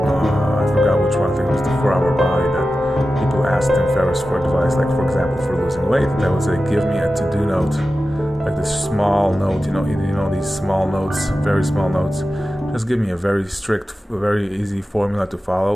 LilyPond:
\new Staff \with { instrumentName = "Grand piano" } { \time 4/4 \key a \mixolydian \tempo 4 = 77 << { r4 bis'8 r4. bis'8 r8 | r4 c''8 r2 r8 | r4 e''8 r4. e''8 r8 | r4 d''8 r8 <d''' fis''' g''' b'''>2 | } \\ { cis,16 gis,16 bis16 gis'8 gis'16 eis'16 bis16 cis,16 bis,16 bis16 a'8 a'16 g'16 bis16 | cis,16 c16 c'16 b'8 b'16 a'16 c'16 cis,16 c16 c'16 b'16 c''16 b'16 a'16 c'16 | cis,16 gis,16 e'16 b'8 b'16 gis'16 e'16 d,16 a,16 e'16 a'8 a'16 g'16 e'16 | g,,16 d,16 d'16 g'8 g'16 fis'16 d'16 g,,16 d,16 d'16 g'16 d''16 g'16 fis'16 d'16 | } >> }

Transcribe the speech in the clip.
Uh, I forgot which one. I think it was the Four Hour Body that people asked Tim Ferriss for advice. Like for example, for losing weight, that they would say, "Give me a to-do note, like this small note. You know, you know these small notes, very small notes. Just give me a very strict, very easy formula to follow.